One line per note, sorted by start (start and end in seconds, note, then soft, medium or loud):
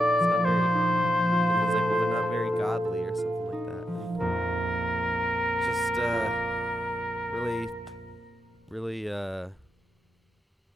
0.00 0.46 A#2 soft
0.00 0.19 F3 soft
0.00 0.73 D#4 soft
0.00 1.30 F4 soft
0.00 1.59 A4 soft
0.00 0.46 D5 medium
0.20 1.02 F3 soft
0.45 4.27 A#2 soft
0.45 2.85 C5 medium
0.75 3.51 D#4 soft
1.03 3.86 F3 soft
1.32 1.90 F4 soft
1.61 2.21 A4 soft
1.91 2.52 F4 soft
2.22 2.84 A4 soft
2.53 3.17 F4 soft
2.85 4.26 A4 soft
3.18 6.11 F4 soft
3.52 4.26 D#4 soft
3.87 7.77 F3 soft
4.18 8.10 A#1 soft
4.18 8.11 F2 soft
4.18 7.87 A#4 soft
6.13 9.82 F4 soft
6.13 9.84 A#4 soft
6.17 9.86 D5 soft